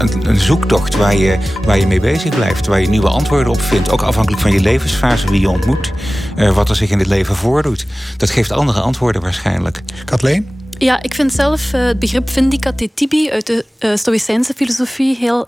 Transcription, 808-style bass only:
Already playing: B1
0.25 B1
0.77 F#1
1.29 B1
1.81 D2
2.50 B1
3.03 B1
3.54 F#1
4.07 B1
4.58 D2
4.93 F#1
5.45 B1
5.80 B1
11.35 B1

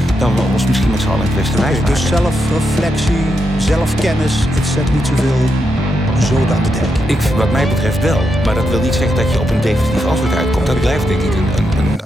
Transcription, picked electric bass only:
0.09 D1
0.24 C2
0.83 D1
1.87 F1
2.18 D1
3.08 G1
3.68 D1
4.43 F1
4.87 D1
5.03 C2
5.63 D1
5.78 G1
6.07 D1
6.22 G1
6.37 A1
6.66 D1
6.81 F1
6.96 D1
7.26 G1
8.46 F1
9.49 D1
9.95 C2
10.54 F1
10.84 G1
11.58 A1
11.73 D1

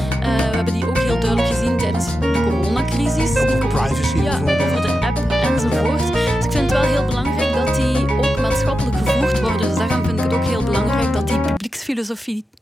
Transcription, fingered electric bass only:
Already playing: C2
0.54 F2
0.96 A#1
1.65 F2
2.07 D#2
2.77 A#1
3.20 G#1
3.90 D#2
4.33 F2
5.01 A#1
5.44 D#2
6.13 A#1
6.55 G#1
7.25 D#2
7.68 C#2
8.37 G#1
8.79 C2
9.49 F2
9.91 F2
10.60 C2
11.02 D#2

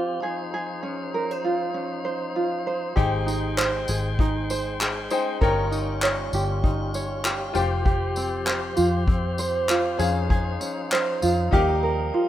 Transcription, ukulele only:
Already playing: C4 F4 G4 C5
0.23 G#4
0.54 G#4
0.83 C#4
1.14 A#4
1.31 C5
1.44 F4
1.74 C#4
2.05 C5
2.36 F4
2.67 C5
2.96 G4
3.26 D#4
3.57 C5
3.89 G#4
4.20 D#4
4.50 C5
4.81 G#4
5.11 C5
5.41 A#4
5.71 D#4
6.03 C#5
6.34 G4
6.63 D#4
6.95 C#5
7.25 G4
7.55 G4
7.85 G4
8.17 C4
8.46 C5
8.76 F4
9.07 C4
9.39 C5
9.70 F4
9.99 G#4
10.30 G#4
10.60 C#4
10.92 C5
11.22 F4
11.53 G4
11.83 A#4
12.14 F4

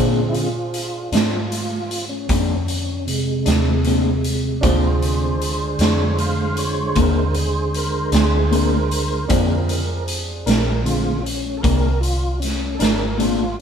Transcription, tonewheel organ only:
Already playing: D3 G#3 C4
0.29 E4
0.34 F4
2.09 C#4
2.50 C#4
3.07 C3 G#3
4.63 D3 G#3 C5
5.81 C#5
6.20 F5
6.59 C#5
7.00 A#4
7.39 G#4
7.76 A#4
8.15 G#4
8.53 A#4
9.30 D3 G#3 C4
10.46 A#4
10.84 D3 G#3 C4 F4
11.22 C#4
11.57 A4
11.61 A#4
12.01 F4
12.40 C#4
12.75 A4
12.79 A#4
13.22 F4

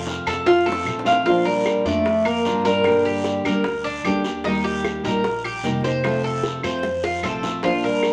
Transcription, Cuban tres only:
Already playing: F5
0.27 A4
0.46 F4
0.66 A4
1.06 F5
1.26 F4
1.45 A#4
1.86 D5
2.25 A#4
2.65 A#4
3.05 G4
3.45 A#4
3.84 D4
4.05 G4
4.45 D#4
4.64 G4
5.05 A#4
5.45 G4
5.84 C5
6.24 A4
6.64 C5
7.04 F4
7.23 A4
7.64 F4
7.84 A#4

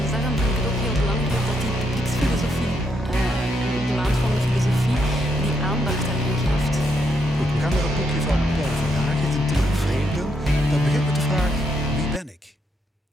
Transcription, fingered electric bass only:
Already playing: D1
0.38 B0
0.96 D1
1.30 B0
2.22 E1
2.79 B0
3.13 B1
4.05 B0
4.97 D1
5.88 B0
6.46 D1
7.72 D1
8.29 E1
8.64 D1
9.55 G1
10.13 D1
10.47 D2
11.39 D1

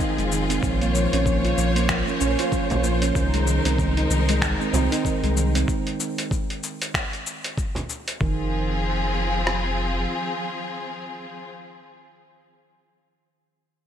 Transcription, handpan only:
0.00 D#3
0.18 G#3
0.31 D#3
0.49 C4
0.62 F3
0.82 A#3
0.95 F3
1.13 C#4
1.25 F3
1.45 F4
1.57 F3
1.76 A#3
1.89 F3
2.08 C#4
2.21 C#4
2.39 F4
2.52 F3
2.71 A#3
2.84 F3
3.02 C#4
3.16 D#3
3.34 G#3
3.47 D#3
3.66 C4
3.79 D#3
3.98 D#4
4.10 D#3
4.29 G#3
4.42 D#3
4.61 C4
4.74 C4
4.92 D#4
5.05 D#3
5.24 G#3
5.37 D#3
5.55 C4
8.21 D#3

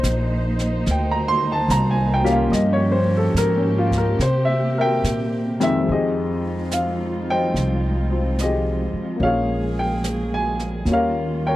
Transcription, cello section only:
Already playing: A#3 D#4 C5
2.50 F3 C#4 G4
4.19 C3 C4
5.86 F3 G#3 C4 D#4 F4
9.21 A#3 G#4
10.87 D#3 G3 A#3 F4

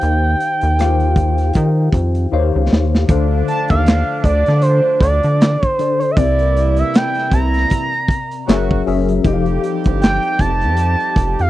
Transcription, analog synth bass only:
0.03 D#2
0.63 D#2
1.56 D#3
1.94 F2
2.33 D#2
2.56 C#2
2.73 D#2
3.10 D2
3.71 D#2
4.25 D2
4.48 D3
5.02 D2
5.24 D3
6.17 C2
7.33 C2
8.49 F#1
8.88 F#1
9.26 F1
9.87 G1
10.40 F1
10.64 F2
11.17 F1
11.40 F2

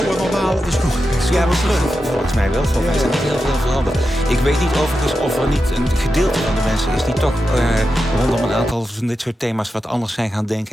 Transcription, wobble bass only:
Already playing: E1
0.43 A1
0.72 E1
1.84 E1
2.04 E1
3.05 E1
3.85 E1
3.95 E1
5.06 E1
5.26 E1
6.27 E1
6.97 E1
7.17 A1
8.28 A1
8.48 A1

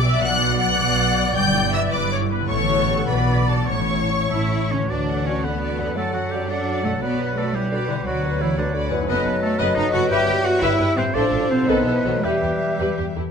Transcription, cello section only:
Already playing: B2
0.22 B2
0.79 B2
1.35 G2
1.92 G2
2.50 A2
3.08 B2
3.70 A2
4.31 A2 E4
4.71 C#4
4.90 D4
5.25 C#4
5.43 B3
5.96 A3
6.13 F#3
6.31 G3
6.49 D4
6.84 A3
7.01 B3
7.36 A3
7.54 G3
8.06 F#3
8.40 E3
8.57 D3
9.08 B3
9.42 A3
9.59 B3
9.76 D#4
9.93 F#4
10.10 G4
10.44 F#4
10.61 E4
10.97 C4
11.15 D4
11.50 C4
11.68 B3
12.23 G3

